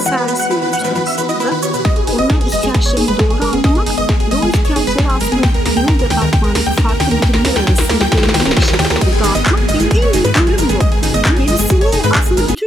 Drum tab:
CC |--------------------------------|--------------------------------|--------------------------------|--------------------------------|
HH |--------------------------------|x-x-o-x-x-x-o-x-x-x-o-x-x-x-o-x-|x-x-o-x-x-x-o-x-x-x-o-x-x-x-o-x-|x-x-o-x-x-x-o-x-x-x-o-x-x-x-o-x-|
SH |x---x-x-x---x-x-x---x-x-x---x-x-|--------------------------------|--------------------------------|--------------------------------|
CP |--------------------------------|--------------------------------|--------------------------------|--------------------------------|
SD |--------------------------------|o-------o-------o-------o-------|o-------o-------o-------o-------|o---o---o---o---o---o---o---o---|
BD |--------------------------------|o-------o-------o-------o-------|o-------o-------o-------o-------|o-------o-------o-------o-------|

CC |--------------------------------|x-------------------------------|--------------------------------|
HH |x-x-o-x-x-x-o-x-x-x-o-x-x-x-o-x-|x-x-o-x-x-x-o-x-x-x-o-x-x-x-o-x-|x-x-o-x-x-x-o-x-x-x-o-x-x-x-o-x-|
SH |--------------------------------|x---x-x-x---x-x-x---x-x-x---x-x-|x---x-x-x---x-x-x---x-x-x---x-x-|
CP |--------------------------------|--------x---------------x-------|--------x---------------x-------|
SD |o-o-o-o-o-o-o-o-oooooooooooooooo|--------------------------------|--------------------------------|
BD |o-------o-------o-------o-------|o-------o-------o-------o-------|o-------o-------o-------o-------|